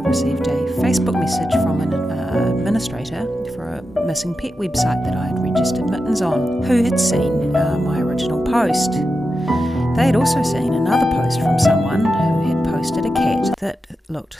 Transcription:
0.05 F2 G#3 B3 C#4 C#5
0.41 B4
0.77 F#2 F#3 B3 D4
1.14 G5
1.32 F#5
1.52 F#2 F#3 A#3 C#4 E5
1.92 C#5
2.30 B1 F#3 B3
2.35 D4 C#5
3.17 B4
3.96 D5
4.74 B1
4.78 F#5
5.05 F#2
5.31 F#3
5.55 B3 E5
5.81 D4
6.07 F#4
6.31 B3 D5
6.58 F#2
6.85 F#3
6.92 C#5
7.11 D2 B4
7.42 D3
7.54 E5
7.70 F#3
7.96 B3
8.22 F#4
8.47 B3
8.69 F#3 F#5
8.95 D3
9.22 F#3
9.48 E2 B5
9.75 B2
9.97 E3
10.21 B3 A5
10.46 G4
10.68 E4
10.92 B3 G5
11.15 B2
11.41 E3
11.45 F#5
11.62 G2 E5
11.92 G3
12.05 A5
12.19 E3
12.45 B3
12.68 G4
12.92 E4
13.15 B3 G5
13.42 G3

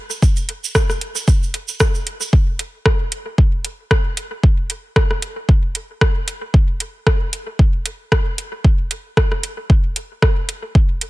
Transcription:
0.10 shaker
0.22 kick, shaker
0.37 closed hi-hat, shaker
0.49 closed hi-hat
0.64 shaker
0.75 kick, cross-stick, shaker
0.90 cross-stick, shaker
1.01 closed hi-hat
1.16 shaker
1.28 kick, shaker
1.43 shaker
1.54 closed hi-hat
1.68 shaker
1.80 kick, cross-stick, shaker
1.95 shaker
2.07 closed hi-hat
2.21 shaker
2.33 kick
2.59 closed hi-hat
2.86 kick, cross-stick
3.12 closed hi-hat
3.38 kick
3.65 closed hi-hat
3.91 kick, cross-stick
4.17 closed hi-hat
4.43 kick
4.70 closed hi-hat
4.96 kick, cross-stick
5.11 cross-stick
5.22 closed hi-hat
5.49 kick
5.75 closed hi-hat
6.01 kick, cross-stick
6.28 closed hi-hat
6.54 kick
6.80 closed hi-hat
7.07 kick, cross-stick
7.33 closed hi-hat
7.59 kick
7.86 closed hi-hat
8.12 kick, cross-stick
8.38 closed hi-hat
8.64 kick
8.91 closed hi-hat
9.17 kick, cross-stick
9.32 cross-stick
9.43 closed hi-hat
9.70 kick
9.96 closed hi-hat
10.22 kick, cross-stick
10.49 closed hi-hat
10.75 kick
11.01 closed hi-hat

